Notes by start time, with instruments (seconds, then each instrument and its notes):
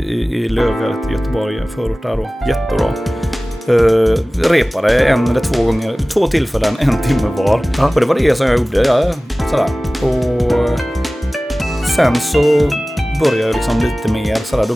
Already playing: grand piano C4 E4 F4 A4
0.04 analog synth bass A1
0.22 analog synth bass A1
0.49 analog synth bass G1
0.58 analog synth bass F1, grand piano C4 E4 G4 A4
1.03 analog synth bass F1
1.13 analog synth bass G1
1.58 analog synth bass F1
1.69 analog synth bass F1
1.86 analog synth bass F1
2.14 analog synth bass E1
2.25 grand piano G5
2.41 analog synth bass F1, grand piano F5
2.51 analog synth bass G1, grand piano D5
2.68 analog synth bass F1, grand piano C5
2.78 analog synth bass G1, grand piano A#3 D4 F4 A4, kick, closed hi-hat
2.96 closed hi-hat
3.06 kick, closed hi-hat
3.23 analog synth bass G1, kick, closed hi-hat
3.33 analog synth bass F1, snare, clap, closed hi-hat
3.51 closed hi-hat
3.61 closed hi-hat
3.79 analog synth bass G1, kick, closed hi-hat
3.89 analog synth bass A#1, closed hi-hat
4.06 analog synth bass A#1, closed hi-hat
4.16 kick, closed hi-hat
4.34 analog synth bass A#1, closed hi-hat
4.44 analog synth bass G1, snare, clap, closed hi-hat
4.61 analog synth bass G1, closed hi-hat
4.71 closed hi-hat
4.89 analog synth bass F1, snare, closed hi-hat
4.98 analog synth bass G1, grand piano A#3 D4 F4 A4, kick, closed hi-hat
5.16 closed hi-hat
5.26 kick, closed hi-hat
5.43 analog synth bass A#1, kick, closed hi-hat
5.54 analog synth bass G1, snare, clap, closed hi-hat
5.72 closed hi-hat
5.82 closed hi-hat
5.99 analog synth bass G1, kick, closed hi-hat
6.09 analog synth bass F1, closed hi-hat
6.26 analog synth bass F1, closed hi-hat
6.36 kick, closed hi-hat
6.54 analog synth bass G1, closed hi-hat
6.64 analog synth bass G1, snare, clap, closed hi-hat
6.81 analog synth bass G1, closed hi-hat
6.91 analog synth bass F1, grand piano C4 E4 F4 A4, closed hi-hat
7.09 snare, closed hi-hat
7.19 kick, closed hi-hat
7.37 closed hi-hat
7.47 kick, closed hi-hat
7.64 analog synth bass A1, kick, closed hi-hat
7.74 analog synth bass A1, snare, clap, closed hi-hat
7.92 closed hi-hat
8.02 closed hi-hat
8.19 analog synth bass F1, kick, closed hi-hat
8.30 analog synth bass G1, closed hi-hat
8.47 analog synth bass G1, closed hi-hat
8.57 kick, closed hi-hat
8.75 analog synth bass A1, closed hi-hat
8.84 analog synth bass A1, snare, clap, closed hi-hat
9.02 analog synth bass A1, closed hi-hat
9.12 closed hi-hat
9.30 analog synth bass G1, snare, closed hi-hat
9.39 analog synth bass F1, grand piano C4 E4 G4 A4, kick, closed hi-hat
9.57 closed hi-hat
9.67 kick, closed hi-hat
9.84 analog synth bass F1, kick, closed hi-hat
9.95 analog synth bass G1, snare, clap, closed hi-hat
10.12 closed hi-hat
10.22 kick, closed hi-hat
10.40 analog synth bass F1, kick, closed hi-hat
10.49 analog synth bass C2, grand piano D4 E4 G4 A#4, kick, closed hi-hat
10.67 analog synth bass A#1, closed hi-hat
10.77 clean electric guitar C5, kick, closed hi-hat
10.95 analog synth bass C2, closed hi-hat
11.05 analog synth bass C2, snare, clap, closed hi-hat
11.22 analog synth bass C2, closed hi-hat
11.33 clean electric guitar D5, closed hi-hat
11.50 analog synth bass G1, snare, closed hi-hat
11.60 analog synth bass A1, grand piano E3 C4 G4 A4, clean electric guitar E5, kick, closed hi-hat, crash
11.77 closed hi-hat
11.83 clean electric guitar F#5
11.88 clean electric guitar G5, kick, closed hi-hat
12.04 kick, closed hi-hat
12.15 snare, clap, closed hi-hat
12.32 analog synth bass C2, clean electric guitar F5, closed hi-hat
12.43 open hi-hat
12.60 analog synth bass G1, kick, closed hi-hat
12.70 clean electric guitar E5, closed hi-hat
12.87 closed hi-hat
12.97 analog synth bass A1, clean electric guitar G5, kick, closed hi-hat
13.15 closed hi-hat
13.25 clean electric guitar C5, snare, clap, closed hi-hat
13.42 closed hi-hat
13.52 analog synth bass G1, grand piano A#3 D4 F4 A5, clean electric guitar A#4, closed hi-hat
13.70 snare, closed hi-hat
13.80 clean electric guitar A#4, kick, closed hi-hat
13.98 closed hi-hat
14.08 kick, closed hi-hat
14.25 kick, closed hi-hat
14.35 snare, clap, closed hi-hat
14.53 analog synth bass G1, closed hi-hat
14.63 open hi-hat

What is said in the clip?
i, i Lövgärdet i Göteborg. En förort där då. Jättebra. Uh, repade en eller två gånger. Två tillfällen, en timme var. Ja. Och det var det som jag gjorde. Ja, sådär. Och sen så började jag liksom lite mer sådär. Då